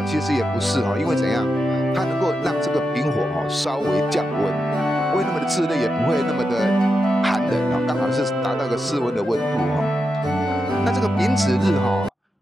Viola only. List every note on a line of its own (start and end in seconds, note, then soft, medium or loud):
0.00 0.61 B3 medium
0.61 1.06 B3 medium
1.09 1.96 E4 medium
2.00 2.46 E4 medium
2.44 2.87 D4 medium
2.92 3.00 F#4 medium
3.15 3.37 G4 medium
3.37 3.60 F#4 medium
3.62 3.84 A4 medium
3.85 4.32 D4 medium
4.31 4.54 B3 medium
4.53 4.78 A3 medium
4.77 5.00 D4 medium
4.99 5.21 C4 medium
5.21 5.66 B3 medium
5.67 6.56 B3 medium
6.59 7.50 B3 medium
7.49 7.72 E4 medium
7.71 7.94 D4 medium
7.95 9.11 C4 medium
9.34 9.81 B3 medium
9.79 10.27 A3 medium
10.25 10.49 D4 medium
10.48 10.72 C4 medium
10.70 11.17 B3 medium
11.15 11.61 A3 medium
11.59 12.06 G3 medium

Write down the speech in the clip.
其实也不是哈，因为怎样，它能够让这个丙火哈稍微降温，不会那么的炙热，也不会那么的寒冷哈，刚好是达到一个室温的温度哈。那这个丙子日哈，